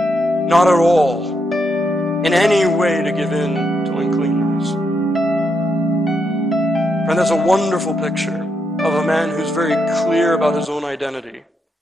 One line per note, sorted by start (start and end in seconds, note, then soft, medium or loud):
0.00 10.57 E3 medium
0.00 10.57 G3 medium
0.00 3.30 B3 medium
0.00 3.30 D4 medium
0.00 8.75 G4 loud
0.00 1.65 E5 medium
0.00 1.03 G5 medium
1.51 3.36 D5 loud
2.43 4.15 E5 medium
3.34 6.94 A3 medium
3.34 6.94 C#4 medium
3.56 5.16 F#5 medium
5.15 6.51 E5 loud
6.07 6.81 F#5 medium
6.51 7.20 E5 medium
6.75 8.30 G5 medium
6.97 10.65 B3 medium
6.97 10.65 D4 medium
7.20 8.92 E5 medium
8.79 10.59 A4 medium
8.79 10.63 D5 medium
9.70 10.65 E5 medium
10.60 10.65 F#3 medium
10.60 10.65 A3 medium
10.60 10.65 A4 medium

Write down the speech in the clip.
not at all in any way to give in to uncleanness. Friend, that's a wonderful picture of a man who's very clear about his own identity,